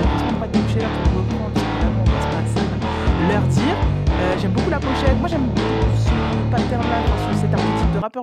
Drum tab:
RD |xxxxxxxx|xxxxxxxx|xxxxxxxx|xxxxxxxx|
SD |--o---o-|-oo---o-|--o---o-|--o---o-|
BD |o---o--o|o---o--o|o---o--o|o---o--o|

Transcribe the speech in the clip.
Heureusement que Mathéouche est là pour me reprendre, parce que vraiment, on bosse pas assez là. Leur dire. Euh, j'aime beaucoup la pochette. Moi, j'aime beaucoup ce pattern-là, enfin, ce, cet archétype de rappeur.